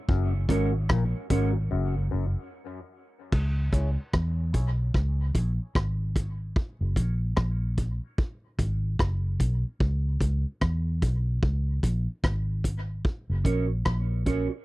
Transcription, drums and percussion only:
0.09 kick
0.49 kick, closed hi-hat
0.89 kick, cross-stick
1.30 kick, closed hi-hat
3.32 kick, crash
3.73 kick, closed hi-hat
4.13 kick, cross-stick
4.54 kick, closed hi-hat
4.94 kick, cross-stick
5.35 kick, closed hi-hat
5.75 kick, cross-stick
6.16 kick, closed hi-hat
6.56 kick
6.96 kick, closed hi-hat
7.37 kick, cross-stick
7.77 kick, closed hi-hat
8.18 kick
8.59 kick, closed hi-hat
8.99 kick, cross-stick
9.40 kick, closed hi-hat
9.80 kick
10.21 kick, closed hi-hat
10.61 kick, cross-stick
11.02 kick, closed hi-hat
11.43 kick
11.83 kick, closed hi-hat
12.24 kick, cross-stick
12.64 kick, closed hi-hat
13.05 kick
13.45 kick, closed hi-hat
13.85 kick, cross-stick
14.26 kick, closed hi-hat

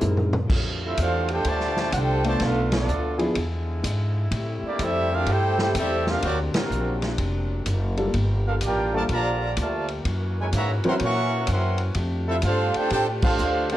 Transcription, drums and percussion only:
0.01 hi-hat pedal, mid tom
0.17 mid tom
0.33 mid tom
0.50 kick, crash
0.97 kick, hi-hat pedal, ride
1.28 ride
1.44 kick, ride
1.60 snare
1.77 snare
1.92 kick, hi-hat pedal, ride
2.24 ride
2.40 kick, snare, ride
2.72 snare, ride
2.88 hi-hat pedal
3.20 ride
3.35 kick, ride
3.84 kick, hi-hat pedal, ride
4.31 kick, ride
4.79 kick, hi-hat pedal, ride
5.26 kick, ride
5.59 snare
5.75 kick, hi-hat pedal, ride
6.06 snare
6.22 kick, ride
6.54 snare, ride
6.71 hi-hat pedal
7.02 snare, ride
7.18 kick, ride
7.66 kick, hi-hat pedal, ride
7.97 ride
8.13 kick, ride
8.61 kick, hi-hat pedal, ride
9.09 kick, ride
9.57 kick, hi-hat pedal, ride
9.88 ride
10.05 kick, ride
10.52 kick, hi-hat pedal, ride
10.83 ride
10.99 kick, ride
11.47 kick, hi-hat pedal, ride
11.78 ride
11.95 kick, ride
12.42 kick, hi-hat pedal, ride
12.74 ride
12.90 kick, ride
13.22 kick, crash
13.38 hi-hat pedal
13.70 ride

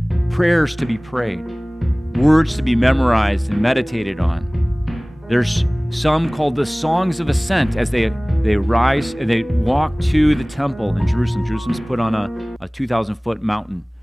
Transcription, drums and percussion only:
0.10 kick, closed hi-hat
0.79 snare, closed hi-hat
1.49 closed hi-hat
1.81 kick, closed hi-hat
2.14 snare, closed hi-hat
2.83 kick, closed hi-hat
3.51 snare, closed hi-hat
4.20 kick, closed hi-hat
4.54 kick, closed hi-hat
4.87 snare, closed hi-hat
5.56 kick, closed hi-hat
6.24 snare, closed hi-hat
6.94 closed hi-hat
7.27 kick, closed hi-hat
7.60 snare, closed hi-hat
8.29 kick, closed hi-hat
8.63 closed hi-hat
8.97 snare, closed hi-hat
9.50 kick
9.67 closed hi-hat
10.00 kick
10.18 snare
10.33 snare, closed hi-hat
11.01 kick, closed hi-hat
11.35 shaker
11.69 snare, closed hi-hat
12.03 shaker
12.40 closed hi-hat

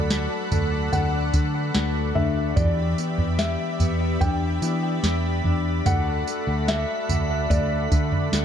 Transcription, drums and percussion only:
0.10 snare, tambourine
0.52 floor tom, tambourine
0.93 floor tom, tambourine
1.34 kick, tambourine
1.74 snare, tambourine
2.16 floor tom
2.57 kick, floor tom, tambourine
2.98 tambourine
3.18 floor tom
3.39 snare, tambourine
3.80 floor tom, tambourine
4.21 kick, floor tom, tambourine
4.62 tambourine
5.04 snare, tambourine
5.45 floor tom
5.86 floor tom, tambourine
6.27 tambourine
6.68 snare, tambourine
7.09 floor tom, tambourine
7.50 kick, floor tom, tambourine
7.92 kick, tambourine
8.12 floor tom
8.33 snare, tambourine

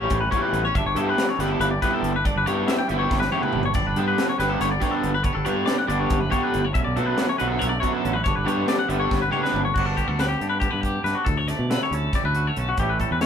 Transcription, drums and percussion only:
0.10 kick, closed hi-hat
0.32 kick, closed hi-hat
0.54 closed hi-hat
0.75 kick, closed hi-hat
0.96 closed hi-hat
1.18 snare, closed hi-hat
1.40 snare, closed hi-hat
1.61 closed hi-hat
1.82 kick, snare, closed hi-hat
2.04 closed hi-hat
2.25 kick, closed hi-hat
2.47 closed hi-hat
2.68 snare, closed hi-hat
2.89 closed hi-hat
3.11 kick, snare
3.22 snare
3.32 high tom
3.43 mid tom
3.53 mid tom
3.63 floor tom
3.74 kick, closed hi-hat, splash
3.96 closed hi-hat
4.18 snare, closed hi-hat
4.40 snare, closed hi-hat
4.61 snare, closed hi-hat
4.82 kick, snare, closed hi-hat
5.04 closed hi-hat
5.24 kick, closed hi-hat
5.46 closed hi-hat
5.68 snare, closed hi-hat
5.90 closed hi-hat
6.10 kick, closed hi-hat
6.32 kick, closed hi-hat
6.54 closed hi-hat
6.75 kick, closed hi-hat
6.97 closed hi-hat
7.18 snare, closed hi-hat
7.40 closed hi-hat
7.61 closed hi-hat
7.83 kick, closed hi-hat
8.05 closed hi-hat
8.26 kick, closed hi-hat
8.48 closed hi-hat
8.68 snare, closed hi-hat
8.90 closed hi-hat
9.11 kick, snare
9.33 mid tom
9.45 snare
9.56 floor tom
9.76 kick, crash
9.97 kick, closed hi-hat
10.19 snare, closed hi-hat
10.41 closed hi-hat
10.62 kick, closed hi-hat
10.83 kick, closed hi-hat
11.06 snare, closed hi-hat
11.26 kick, closed hi-hat
11.48 snare, closed hi-hat
11.71 snare, closed hi-hat
11.93 closed hi-hat
12.13 kick, snare, closed hi-hat
12.35 closed hi-hat
12.57 closed hi-hat
12.77 kick, closed hi-hat
13.00 kick, closed hi-hat
13.21 snare, closed hi-hat

